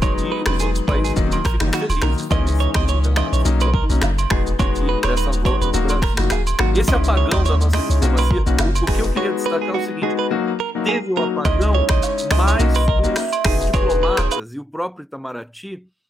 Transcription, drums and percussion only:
0.02 kick, high agogo, shaker
0.18 shaker
0.46 finger snap, cross-stick, high agogo, shaker
0.59 shaker
0.75 shaker
0.88 kick, high agogo
1.04 shaker
1.16 kick, shaker
1.31 high agogo, shaker
1.45 finger snap, kick, cross-stick, shaker
1.60 finger snap, cross-stick, shaker
1.73 finger snap, cross-stick, shaker
1.90 high agogo, shaker
2.02 finger snap, cross-stick, shaker
2.18 shaker
2.31 kick, high agogo, shaker
2.47 shaker
2.74 finger snap, kick, cross-stick, high agogo, shaker
2.88 shaker
3.04 shaker
3.16 finger snap, cross-stick, high agogo, shaker
3.33 shaker
3.45 shaker
3.60 high agogo, shaker
3.74 kick
3.90 shaker
4.02 finger snap, cross-stick, low woodblock, shaker
4.18 high agogo, shaker
4.30 finger snap, kick, cross-stick
4.47 shaker
4.59 kick, high agogo, shaker
4.75 shaker
5.03 finger snap, cross-stick, high agogo, shaker
5.17 shaker
5.33 shaker
5.45 kick, high agogo, shaker
5.62 shaker
5.74 shaker
5.89 high agogo, shaker
6.02 finger snap, kick, cross-stick
6.17 finger snap, cross-stick, shaker
6.30 finger snap, cross-stick, low woodblock, shaker
6.47 high agogo, shaker
6.59 finger snap, cross-stick
6.75 shaker
6.88 kick, high agogo, shaker
7.04 shaker
7.31 finger snap, kick, cross-stick, high agogo, shaker
7.45 shaker
7.61 shaker
7.73 finger snap, cross-stick, open hi-hat, high agogo, shaker
7.90 shaker
8.02 shaker
8.17 high agogo, shaker
8.31 kick
8.47 shaker
8.59 finger snap, cross-stick, low woodblock, shaker
8.75 high agogo, shaker
8.87 finger snap, kick, cross-stick, open hi-hat
9.04 shaker
11.45 kick, high agogo, shaker
11.61 shaker
11.89 finger snap, kick, cross-stick, high agogo, shaker
12.03 low woodblock, shaker
12.18 shaker
12.31 finger snap, cross-stick, open hi-hat, high agogo, shaker
12.48 shaker
12.60 shaker
12.74 high agogo, shaker
12.88 kick
13.04 shaker
13.16 finger snap, cross-stick, shaker
13.33 high agogo, shaker
13.45 finger snap, kick, cross-stick, open hi-hat
13.61 shaker
13.74 kick, high agogo, shaker
13.90 shaker
14.17 finger snap, cross-stick, high agogo, shaker
14.31 low woodblock, shaker

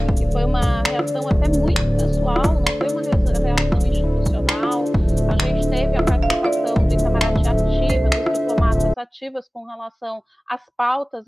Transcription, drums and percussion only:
0.09 kick
0.17 shaker
0.31 shaker
0.62 kick, shaker
0.85 finger snap
0.99 cross-stick
1.08 shaker
1.22 shaker
1.31 kick
1.45 shaker
1.53 shaker
1.68 kick
1.76 finger snap
1.99 shaker
2.13 shaker
2.36 cross-stick
2.44 kick, cross-stick, shaker
2.67 finger snap
2.81 cross-stick
2.89 shaker
3.04 shaker
3.12 kick
3.26 shaker
3.35 shaker
3.58 finger snap
3.72 kick, cross-stick
3.80 shaker
3.95 shaker
4.26 kick, shaker
4.49 finger snap
4.63 cross-stick
4.72 shaker
4.86 shaker
4.94 kick
5.09 shaker
5.17 shaker
5.31 kick
5.40 finger snap
5.62 shaker
5.77 shaker
5.99 cross-stick
6.07 kick, cross-stick, shaker
6.30 finger snap
6.44 cross-stick
6.53 shaker
6.67 shaker
6.76 kick
6.90 shaker
6.99 shaker
7.21 finger snap
7.36 kick
7.44 shaker
7.58 shaker
7.89 kick, shaker
8.12 finger snap
8.26 cross-stick
8.35 shaker
8.49 shaker
8.58 kick
8.72 shaker
8.80 shaker

